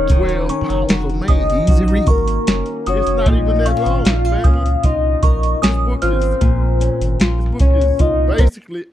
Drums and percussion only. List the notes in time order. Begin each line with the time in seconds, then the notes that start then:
0.10 kick, closed hi-hat
0.29 closed hi-hat
0.49 closed hi-hat
0.70 closed hi-hat
0.89 snare, closed hi-hat
1.10 closed hi-hat
1.28 kick, closed hi-hat
1.50 closed hi-hat
1.67 kick, closed hi-hat
1.88 closed hi-hat
2.07 kick, closed hi-hat
2.28 closed hi-hat
2.47 snare, closed hi-hat
2.66 closed hi-hat
2.86 closed hi-hat
3.07 closed hi-hat
3.26 kick, closed hi-hat
3.66 closed hi-hat
3.86 closed hi-hat
4.05 snare, closed hi-hat
4.44 kick, closed hi-hat
4.66 closed hi-hat
4.83 kick, closed hi-hat
5.23 kick, closed hi-hat
5.43 closed hi-hat
5.63 snare, closed hi-hat
6.02 closed hi-hat
6.22 closed hi-hat
6.41 kick, closed hi-hat
6.81 closed hi-hat
7.01 closed hi-hat
7.20 snare, closed hi-hat
7.59 kick, closed hi-hat
7.81 closed hi-hat
7.99 kick, closed hi-hat
8.38 kick, closed hi-hat